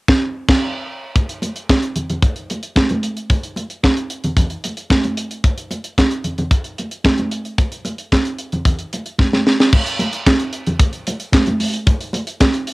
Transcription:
0.08 kick loud
0.08 snare loud
0.48 kick loud
0.48 snare loud
0.48 crash medium
1.16 kick loud
1.16 closed hi-hat medium
1.16 muted conga soft
1.29 closed hi-hat medium
1.42 closed hi-hat medium
1.42 muted conga medium
1.56 closed hi-hat soft
1.69 kick loud
1.69 snare medium
1.69 clap medium
1.69 high conga medium
1.82 closed hi-hat medium
1.96 closed hi-hat medium
1.96 low conga medium
2.10 closed hi-hat soft
2.10 low conga medium
2.23 kick loud
2.23 closed hi-hat medium
2.23 muted conga soft
2.36 closed hi-hat soft
2.50 closed hi-hat medium
2.50 muted conga soft
2.63 closed hi-hat medium
2.76 kick loud
2.76 snare loud
2.76 clap medium
2.76 high conga medium
2.89 closed hi-hat soft
2.89 high conga medium
3.03 closed hi-hat medium
3.17 closed hi-hat soft
3.30 kick loud
3.30 closed hi-hat medium
3.30 muted conga soft
3.43 closed hi-hat medium
3.56 closed hi-hat medium
3.56 muted conga medium
3.70 closed hi-hat medium
3.83 kick loud
3.83 snare loud
3.83 clap medium
3.83 high conga medium
3.97 closed hi-hat medium
4.10 closed hi-hat medium
4.24 closed hi-hat soft
4.24 low conga medium
4.37 kick loud
4.37 closed hi-hat loud
4.37 muted conga soft
4.37 low conga medium
4.50 closed hi-hat soft
4.64 closed hi-hat medium
4.64 muted conga soft
4.77 closed hi-hat medium
4.90 kick loud
4.90 snare loud
4.90 clap medium
4.90 high conga medium
5.04 closed hi-hat soft
5.04 high conga medium
5.17 closed hi-hat medium
5.31 closed hi-hat soft
5.44 kick loud
5.44 closed hi-hat medium
5.44 muted conga soft
5.58 closed hi-hat medium
5.71 closed hi-hat medium
5.71 muted conga medium
5.84 closed hi-hat medium
5.98 kick loud
5.98 snare loud
5.98 clap medium
5.98 high conga medium
6.11 closed hi-hat soft
6.24 closed hi-hat medium
6.24 low conga medium
6.38 closed hi-hat soft
6.38 low conga medium
6.51 kick loud
6.51 closed hi-hat loud
6.64 closed hi-hat soft
6.78 closed hi-hat medium
6.78 muted conga soft
6.91 closed hi-hat soft
7.04 kick loud
7.04 snare loud
7.04 clap medium
7.04 high conga medium
7.18 closed hi-hat soft
7.18 high conga medium
7.31 closed hi-hat medium
7.45 closed hi-hat soft
7.58 kick loud
7.58 closed hi-hat medium
7.58 muted conga soft
7.72 closed hi-hat medium
7.85 closed hi-hat medium
7.85 muted conga medium
7.98 closed hi-hat medium
8.12 kick medium
8.12 snare medium
8.12 clap medium
8.12 high conga medium
8.25 closed hi-hat soft
8.39 closed hi-hat medium
8.52 closed hi-hat soft
8.52 low conga medium
8.65 kick loud
8.65 closed hi-hat loud
8.65 low conga medium
8.79 closed hi-hat soft
8.93 closed hi-hat medium
8.93 muted conga soft
9.06 closed hi-hat soft
9.18 kick loud
9.18 snare soft
9.18 high conga medium
9.33 snare medium
9.33 high conga medium
9.47 snare medium
9.60 snare medium
9.73 kick loud
9.73 crash loud
9.73 muted conga medium
9.86 closed hi-hat medium
9.99 closed hi-hat medium
9.99 muted conga medium
10.13 closed hi-hat medium
10.26 kick loud
10.26 snare loud
10.26 clap medium
10.26 high conga medium
10.39 closed hi-hat medium
10.53 closed hi-hat medium
10.67 closed hi-hat medium
10.67 low conga medium
10.79 kick loud
10.79 closed hi-hat loud
10.79 muted conga soft
10.93 closed hi-hat soft
11.07 closed hi-hat medium
11.07 muted conga medium
11.20 closed hi-hat medium
11.32 kick loud
11.32 snare loud
11.32 clap loud
11.32 high conga medium
11.46 closed hi-hat medium
11.46 high conga medium
11.60 open hi-hat loud
11.60 high conga soft
11.74 closed hi-hat medium
11.87 kick loud
11.87 closed hi-hat medium
11.87 muted conga medium
12.01 closed hi-hat medium
12.13 closed hi-hat medium
12.13 muted conga medium
12.27 closed hi-hat medium
12.40 kick loud
12.40 snare loud
12.40 clap medium
12.40 high conga medium
12.54 closed hi-hat medium
12.67 closed hi-hat medium

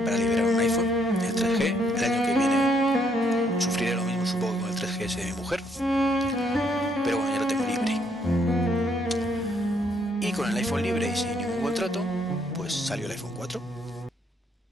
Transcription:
0.00 1.14 A#3 medium
1.13 1.35 F#3 medium
1.37 1.57 A#3 medium
1.57 1.77 G3 medium
1.79 1.97 A#3 medium
1.97 2.34 B3 loud
2.36 2.94 C#4 loud
2.95 3.14 B3 medium
3.14 3.52 A#3 medium
3.52 5.37 F#3 medium
5.77 6.32 C#4 medium
6.36 6.56 B3 loud
6.54 6.95 D4 medium
6.96 7.58 C#4 medium
7.59 7.81 B3 medium
7.80 8.26 A3 medium
8.24 8.46 F2 medium
8.47 8.68 B3 medium
8.66 8.87 A#3 medium
8.87 9.07 B3 medium
9.06 9.46 A#3 medium
9.45 10.22 G#3 medium
10.22 10.44 F#3 medium
10.45 10.65 G#3 medium
10.63 11.02 F#2 medium
10.63 11.05 A#3 medium
11.05 11.46 B3 medium
11.48 11.88 A#3 medium
11.87 12.29 F#3 medium
12.29 12.52 D3 medium
12.53 12.75 E3 medium
12.73 12.97 C#3 soft
12.99 13.22 A#2 soft
13.21 14.09 B2 soft

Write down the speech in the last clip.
para liberar un iPhone, el 3G. El año que viene sufriré lo mismo, supongo, con el 3GS de mi mujer. Pero bueno, ya lo tengo libre. Y con el iPhone libre y sin ningún contrato, pues salió el iPhone 4.